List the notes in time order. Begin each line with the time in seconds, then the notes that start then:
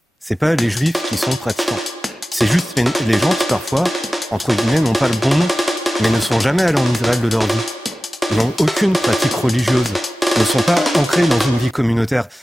0.58 kick, closed hi-hat
0.77 closed hi-hat
0.86 closed hi-hat
0.95 snare, closed hi-hat
1.04 snare
1.13 kick, closed hi-hat
1.23 snare
1.31 closed hi-hat
1.50 closed hi-hat
1.59 snare
1.68 snare, closed hi-hat
1.77 snare
1.86 closed hi-hat
2.04 kick, closed hi-hat
2.22 closed hi-hat
2.32 closed hi-hat
2.41 snare, closed hi-hat
2.50 snare
2.59 kick, closed hi-hat
2.77 closed hi-hat
2.86 snare
2.95 snare, closed hi-hat
3.13 snare, closed hi-hat
3.22 snare, closed hi-hat
3.31 snare, closed hi-hat
3.41 snare, closed hi-hat
3.49 kick, closed hi-hat
3.67 closed hi-hat
3.77 closed hi-hat
3.85 snare, closed hi-hat
3.95 snare
4.04 kick, closed hi-hat
4.13 snare
4.22 closed hi-hat
4.40 closed hi-hat
4.50 snare
4.58 snare, closed hi-hat
4.68 snare
4.77 closed hi-hat
4.86 closed hi-hat
4.95 snare, closed hi-hat
5.04 snare
5.13 kick, closed hi-hat
5.22 snare
5.31 snare, closed hi-hat
5.41 snare
5.50 snare, closed hi-hat
5.59 snare, closed hi-hat
5.68 snare, closed hi-hat
5.77 closed hi-hat
5.86 snare, closed hi-hat
5.95 snare
6.04 snare, closed hi-hat
6.13 snare
6.22 kick, closed hi-hat
6.31 snare
6.40 kick, closed hi-hat
6.59 closed hi-hat
6.68 closed hi-hat
6.77 snare, closed hi-hat
6.86 snare
6.95 kick, closed hi-hat
7.04 snare
7.13 closed hi-hat
7.31 closed hi-hat
7.41 snare
7.50 snare, closed hi-hat
7.59 snare
7.68 closed hi-hat
7.86 kick, closed hi-hat
8.04 closed hi-hat
8.13 closed hi-hat
8.22 snare, closed hi-hat
8.31 snare
8.40 kick, closed hi-hat
8.58 closed hi-hat
8.68 snare
8.77 snare, closed hi-hat
8.95 snare, closed hi-hat
9.04 snare, closed hi-hat
9.13 snare, closed hi-hat
9.22 snare, closed hi-hat
9.31 kick, closed hi-hat
9.49 closed hi-hat
9.59 closed hi-hat
9.68 snare, closed hi-hat
9.77 snare
9.86 kick, closed hi-hat
9.95 snare
10.04 closed hi-hat
10.22 snare, closed hi-hat
10.27 snare, closed hi-hat
10.31 snare, closed hi-hat
10.36 snare, closed hi-hat
10.40 snare, closed hi-hat
10.49 snare
10.58 snare, closed hi-hat
10.68 snare, closed hi-hat
10.77 snare, closed hi-hat
10.86 snare, closed hi-hat
10.95 snare, closed hi-hat
11.04 closed hi-hat
11.13 snare, closed hi-hat
11.22 snare
11.31 snare, closed hi-hat
11.40 snare, closed hi-hat